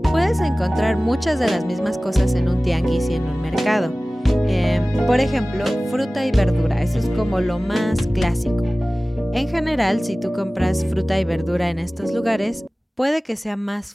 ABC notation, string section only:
X:1
M:3/4
L:1/8
Q:1/4=85
K:Ebm
V:1 name="String section"
[E,B,G]6 | [^C,=B,^F]6 | [E,CA]6 | [=D,B,F]6 |
z6 | z6 |]